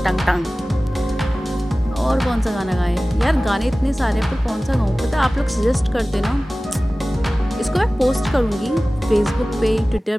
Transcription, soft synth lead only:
0, 0, Header, 1, 2, 480
1, 0, Start_track
1, 0, Tempo, 504202
1, 1627, Time_signature, 4, 2, 24, 8
1, 9506, End_track
2, 0, Start_track
2, 0, Title_t, "Soft synth lead"
2, 0, Program_c, 0, 80
2, 79, Note_on_c, 0, 72, 78
2, 148, Note_off_c, 0, 72, 0
2, 559, Note_on_c, 0, 72, 88
2, 628, Note_off_c, 0, 72, 0
2, 666, Note_on_c, 0, 72, 76
2, 752, Note_off_c, 0, 72, 0
2, 799, Note_on_c, 0, 72, 103
2, 1466, Note_off_c, 0, 72, 0
2, 6320, Note_on_c, 0, 75, 93
2, 6512, Note_off_c, 0, 75, 0
2, 6800, Note_on_c, 0, 70, 87
2, 6869, Note_off_c, 0, 70, 0
2, 6908, Note_on_c, 0, 70, 75
2, 6993, Note_off_c, 0, 70, 0
2, 7147, Note_on_c, 0, 75, 96
2, 7348, Note_off_c, 0, 75, 0
2, 7628, Note_on_c, 0, 75, 92
2, 7828, Note_off_c, 0, 75, 0
2, 8240, Note_on_c, 0, 72, 93
2, 8432, Note_off_c, 0, 72, 0
2, 8588, Note_on_c, 0, 70, 96
2, 9046, Note_off_c, 0, 70, 0
2, 9068, Note_on_c, 0, 68, 90
2, 9152, Note_off_c, 0, 68, 0
2, 9200, Note_on_c, 0, 68, 75
2, 9268, Note_off_c, 0, 68, 0
2, 9506, End_track
0, 0, End_of_file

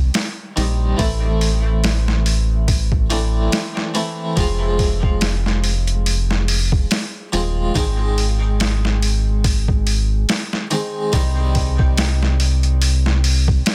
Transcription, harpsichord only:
0, 0, Header, 1, 2, 480
1, 0, Start_track
1, 0, Key_signature, -4, "minor"
1, 0, Tempo, 845070
1, 562, Time_signature, 4, 2, 24, 8
1, 7808, End_track
2, 0, Start_track
2, 0, Title_t, "Harpsichord"
2, 0, Program_c, 0, 6
2, 0, Note_on_c, 0, 51, 89
2, 0, Note_on_c, 0, 55, 83
2, 0, Note_on_c, 0, 60, 76
2, 0, Note_on_c, 0, 63, 97
2, 292, Note_off_c, 0, 51, 0
2, 295, Note_off_c, 0, 55, 0
2, 300, Note_off_c, 0, 60, 0
2, 303, Note_off_c, 0, 63, 0
2, 318, Note_on_c, 0, 51, 74
2, 323, Note_on_c, 0, 55, 68
2, 325, Note_on_c, 0, 60, 64
2, 327, Note_on_c, 0, 63, 79
2, 535, Note_off_c, 0, 51, 0
2, 537, Note_off_c, 0, 55, 0
2, 538, Note_off_c, 0, 60, 0
2, 540, Note_off_c, 0, 63, 0
2, 550, Note_on_c, 0, 52, 88
2, 557, Note_on_c, 0, 57, 82
2, 563, Note_on_c, 0, 60, 76
2, 570, Note_on_c, 0, 64, 99
2, 1735, Note_off_c, 0, 52, 0
2, 1739, Note_off_c, 0, 57, 0
2, 1741, Note_off_c, 0, 60, 0
2, 1745, Note_off_c, 0, 64, 0
2, 1760, Note_on_c, 0, 52, 69
2, 1763, Note_on_c, 0, 57, 69
2, 1765, Note_on_c, 0, 60, 67
2, 1771, Note_on_c, 0, 62, 87
2, 2216, Note_off_c, 0, 52, 0
2, 2217, Note_off_c, 0, 57, 0
2, 2218, Note_off_c, 0, 60, 0
2, 2221, Note_off_c, 0, 62, 0
2, 2237, Note_on_c, 0, 52, 78
2, 2241, Note_on_c, 0, 57, 72
2, 2244, Note_on_c, 0, 60, 72
2, 2249, Note_on_c, 0, 64, 85
2, 2454, Note_off_c, 0, 52, 0
2, 2456, Note_off_c, 0, 57, 0
2, 2458, Note_off_c, 0, 60, 0
2, 2460, Note_off_c, 0, 64, 0
2, 2475, Note_on_c, 0, 53, 94
2, 2482, Note_on_c, 0, 56, 81
2, 2489, Note_on_c, 0, 60, 85
2, 2494, Note_on_c, 0, 65, 99
2, 4133, Note_off_c, 0, 53, 0
2, 4137, Note_off_c, 0, 56, 0
2, 4140, Note_off_c, 0, 60, 0
2, 4143, Note_off_c, 0, 65, 0
2, 4160, Note_on_c, 0, 53, 75
2, 4164, Note_on_c, 0, 56, 66
2, 4167, Note_on_c, 0, 60, 63
2, 4170, Note_on_c, 0, 65, 83
2, 4376, Note_off_c, 0, 53, 0
2, 4378, Note_off_c, 0, 56, 0
2, 4379, Note_off_c, 0, 60, 0
2, 4381, Note_off_c, 0, 65, 0
2, 4399, Note_on_c, 0, 51, 90
2, 4404, Note_on_c, 0, 56, 85
2, 4408, Note_on_c, 0, 60, 77
2, 4417, Note_on_c, 0, 63, 103
2, 6055, Note_off_c, 0, 51, 0
2, 6058, Note_off_c, 0, 56, 0
2, 6060, Note_off_c, 0, 60, 0
2, 6064, Note_off_c, 0, 63, 0
2, 6081, Note_on_c, 0, 51, 75
2, 6087, Note_on_c, 0, 56, 70
2, 6088, Note_on_c, 0, 60, 67
2, 6093, Note_on_c, 0, 63, 79
2, 6296, Note_off_c, 0, 51, 0
2, 6299, Note_off_c, 0, 56, 0
2, 6300, Note_off_c, 0, 60, 0
2, 6302, Note_off_c, 0, 63, 0
2, 6316, Note_on_c, 0, 51, 91
2, 6321, Note_on_c, 0, 55, 84
2, 6329, Note_on_c, 0, 60, 84
2, 6334, Note_on_c, 0, 63, 98
2, 7808, Note_off_c, 0, 51, 0
2, 7808, Note_off_c, 0, 55, 0
2, 7808, Note_off_c, 0, 60, 0
2, 7808, Note_off_c, 0, 63, 0
2, 7808, End_track
0, 0, End_of_file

